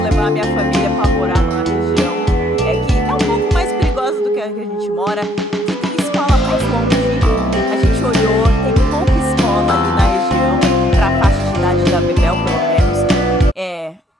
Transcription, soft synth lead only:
Already playing: A4
0.75 A4
1.37 E4
1.68 G#4
2.60 A4
2.92 A4
3.24 G#4
3.55 G#4
5.71 B4
6.02 D5
6.32 C5
6.63 B4
7.25 A4
7.55 G4
7.86 A4
8.78 C5
10.57 D5
10.65 C5
10.96 E5
11.27 D5
11.57 C5
12.18 B4
12.50 E5
12.80 D5

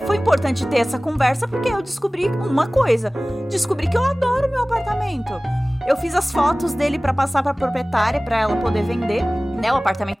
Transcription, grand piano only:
Already playing: A3 D4 E4 F#4 C#5
0.61 G#3 B3 D#4 F#4 A#4
1.52 A3 C#4 F4 G#4 B4
2.22 A3 C#4 F4 G#4 B4
3.15 C4 C#4 F4 G#4
3.86 F5
4.23 G#4
4.40 C5
4.76 F5
4.92 F#5
5.27 G#5
5.45 G5
5.81 F#5
5.98 F5
6.34 A#3 B3 D#4 F4 A#5
7.60 F#5
7.96 E5
8.14 F5
8.48 G#3 A#3 C#4 F4 F#5
8.66 G#5
9.02 F5
9.20 F#3 G#3 C#4 F4 F#5
9.58 A#4
9.75 C#5

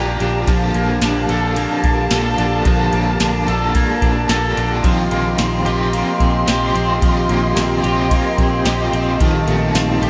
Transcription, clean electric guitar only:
Already playing: F3 A#3 D4 G4
0.21 D4
0.48 F3
0.75 A#3
1.02 D4
1.30 A4
1.57 A#3
1.84 D4
2.12 A4
2.39 D4
2.66 F3
2.93 A#3
3.20 D4
3.48 A4
3.75 A#3
4.02 D4
4.29 A4
4.57 D4
4.84 F3
5.11 A#3
5.38 C4
5.66 G4
5.93 A#3
6.20 C4
6.47 G4
6.74 C4
7.02 F3
7.29 A#3
7.57 C4
7.83 G4
8.11 A#3
8.38 C4
8.65 G4
8.93 C4
9.20 D#3
9.48 A3
9.75 C4
10.02 G4

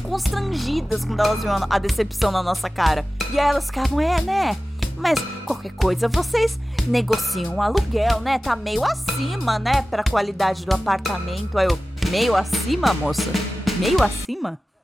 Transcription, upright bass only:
Already playing: D#1
0.26 E1
0.91 E1
1.90 G#1
2.22 A1
2.86 G1
3.86 C#2
4.18 D2
4.83 C2
5.16 G1
5.82 B1
6.14 C2
6.79 B1
7.12 C#2
7.78 C#2
8.10 D2
8.75 C2
9.08 B1
9.74 D#2
10.06 E2
10.71 D2
11.70 C#2
12.03 D2
12.68 C2
13.66 F#1
13.98 G1

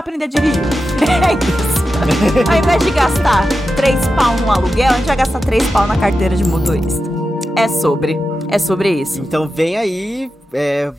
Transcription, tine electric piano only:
0.35 D#3 G3 A#3 D4 F4
1.05 D#3 G3 A#3 D4 F4
1.23 D#3 G3 A#3 D4 F4
2.45 D#3 G3 A#3 D4 F4
2.62 D#3 G3 A#3 D4 F4
3.85 A#2 D3 F3 A3 C4
4.02 A#2 D3 F3 A3 C4
5.92 D#3 G3 A#3
5.96 D4 F4

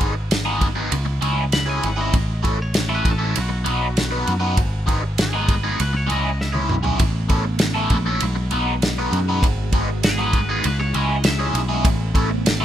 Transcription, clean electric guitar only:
1.53 B5
1.70 G#5
1.86 F#5
2.01 D#5
2.62 C#5
2.95 B4
3.11 A4
3.41 F#4
5.22 G#4
5.36 B4
5.68 G#4
5.81 B4
5.97 C#5
6.12 D#5
6.41 E5
10.05 G#4
10.21 B4
10.51 G#4
10.66 B4
10.80 C#5
10.95 D#5
11.26 E5

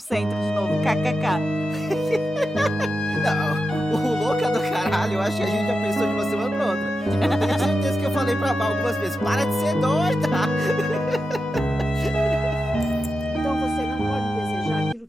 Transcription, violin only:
0.11 D#5
1.29 E5
1.92 D#5
2.56 G#5
3.69 F#5
4.85 E5
6.52 C#5
7.06 D#5
8.15 C#5
9.22 B4
10.32 C#5
10.93 B4
11.55 E5
12.74 D#5
13.06 D#5
13.36 G5
14.01 G5

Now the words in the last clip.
centro de novo, kkk. Não, o louca do caralho, eu acho que a gente já pensou de uma semana pra outra. Eu tenho certeza que eu falei pra Val algumas vezes, para de ser doida! Então você não pode desejar aquilo